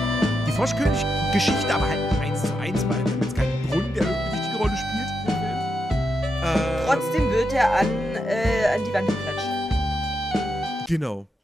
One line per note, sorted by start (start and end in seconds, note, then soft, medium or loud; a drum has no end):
0.00 0.13 B1 medium
0.00 0.18 B2 medium
0.00 0.82 E3 medium
0.00 3.34 G3 medium
0.00 0.82 E4 medium
0.00 0.81 G4 medium
0.00 0.81 C5 medium
0.00 0.83 C5 medium
0.00 0.49 D5 loud
0.00 0.81 E5 medium
0.00 0.83 E5 medium
0.22 0.76 A1 loud
0.22 0.82 A2 medium
0.22 snare loud
0.22 closed hi-hat medium
0.47 0.57 D#5 medium
0.54 0.89 E5 medium
0.54 closed hi-hat medium
0.84 1.30 G1 medium
0.84 2.05 G2 medium
0.84 3.36 D4 medium
0.84 3.33 G4 medium
0.84 3.34 B4 medium
0.84 3.35 B4 medium
0.84 3.34 D5 medium
0.84 2.76 G5 loud
0.84 kick loud
0.84 closed hi-hat medium
1.16 closed hi-hat medium
1.48 2.02 G1 medium
1.48 2.08 D3 medium
1.48 2.09 G3 medium
1.48 2.09 B3 medium
1.48 2.10 G4 medium
1.48 1.68 C5 medium
1.48 1.74 E5 medium
1.48 snare loud
1.48 closed hi-hat medium
1.68 3.36 B4 medium
1.74 3.36 D5 medium
1.80 kick medium
1.80 closed hi-hat medium
2.11 2.65 A1 medium
2.11 2.73 D3 medium
2.11 kick loud
2.11 snare medium
2.44 snare medium
2.74 3.28 B1 medium
2.74 3.04 D3 medium
2.74 3.05 G3 medium
2.74 3.05 B3 loud
2.74 3.04 G4 medium
2.74 snare medium
2.91 snare medium
3.05 3.37 B3 soft
3.05 3.36 G4 medium
3.05 snare medium
3.21 snare medium
3.37 4.26 C2 medium
3.37 4.58 C3 medium
3.37 3.54 C5 medium
3.37 kick medium
3.37 crash medium
3.69 3.85 D5 medium
3.69 closed hi-hat medium
4.00 4.31 E3 soft
4.00 4.31 G3 medium
4.00 4.32 C4 medium
4.00 4.30 E4 medium
4.00 4.35 E5 medium
4.00 snare loud
4.00 closed hi-hat medium
4.31 4.63 C4 soft
4.31 4.62 E4 soft
4.31 4.64 G5 medium
4.31 closed hi-hat soft
4.63 5.53 G1 medium
4.63 5.84 G2 medium
4.63 5.24 G5 medium
4.63 kick medium
4.63 closed hi-hat medium
4.97 closed hi-hat soft
5.26 5.87 E3 medium
5.26 5.87 G3 medium
5.26 5.87 C4 medium
5.26 5.88 E4 medium
5.26 5.91 F#5 medium
5.26 snare medium
5.26 closed hi-hat medium
5.60 closed hi-hat soft
5.90 6.80 C2 medium
5.90 7.10 C3 medium
5.90 6.24 E5 medium
5.90 kick loud
5.90 closed hi-hat medium
6.23 6.55 D5 medium
6.23 closed hi-hat medium
6.52 6.84 E3 soft
6.52 6.84 G3 soft
6.52 6.84 C4 soft
6.52 6.84 E4 medium
6.52 6.88 C5 medium
6.52 snare loud
6.52 closed hi-hat medium
6.86 7.17 C4 soft
6.86 7.16 E4 medium
6.86 7.51 B4 medium
6.86 closed hi-hat medium
7.17 8.07 G1 medium
7.17 8.37 G2 medium
7.17 kick loud
7.17 closed hi-hat medium
7.49 8.12 C5 medium
7.49 closed hi-hat medium
7.80 8.41 E3 medium
7.80 8.41 G3 medium
7.80 8.41 C4 medium
7.80 8.42 E4 medium
7.80 snare medium
7.80 closed hi-hat medium
8.14 closed hi-hat medium
8.44 9.33 G1 medium
8.44 9.64 G2 medium
8.44 9.09 B4 medium
8.44 kick loud
8.44 closed hi-hat medium
8.78 closed hi-hat medium
9.07 9.38 D3 medium
9.07 9.38 G3 soft
9.07 9.38 B3 soft
9.07 9.39 G4 medium
9.07 9.39 D5 medium
9.07 snare loud
9.07 closed hi-hat medium
9.38 9.70 G4 soft
9.38 9.69 G5 loud
9.38 closed hi-hat medium
9.43 9.71 B3 soft
9.70 10.60 D2 medium
9.70 10.31 D3 medium
9.70 10.32 G5 medium
9.70 kick loud
9.70 closed hi-hat medium
10.04 closed hi-hat soft
10.31 10.63 D3 medium
10.31 10.64 G3 medium
10.31 10.64 B3 medium
10.31 10.62 G4 medium
10.31 10.64 F#5 medium
10.31 snare medium
10.31 closed hi-hat medium
10.63 10.86 B3 soft
10.63 10.86 G4 medium
10.63 10.86 G5 medium
10.63 closed hi-hat medium